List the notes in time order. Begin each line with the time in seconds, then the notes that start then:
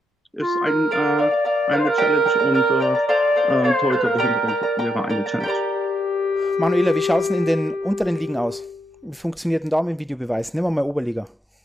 0.40 F4
0.66 A#4
0.91 A#4 D5 F5
1.18 A#4 D5 F5
1.31 D5 F5
1.45 A#4 D5 F5
1.72 A#4 D5 F5
1.80 C5
1.85 A#4 D5 F5
1.98 G4 A#4 D5 G5 A#5
2.26 A#4 D5 G5 A#5
2.40 A#4 D5 A#5
2.54 A#4 D5 G5 A#5
2.80 A#4 D5 G5 A#5
2.95 A#4 D5 A#5
3.07 A4 C5 D5 F5
3.36 A4 C5 F5
3.50 C5 F5
3.63 A4 C5 F5
3.91 A4 B4 C5 F5
4.05 A#4 C5 F5
4.18 G4 A#4 D5 G5 A#5
4.48 A#4 D5 G5 A#5
4.63 A#4 D5 A#5
4.79 A#4 D5 G5 A#5
5.09 A#4 D5 G5 A#5
5.26 A#4 D5 A#5
5.40 G4 G5
5.46 A#4 D5 A#5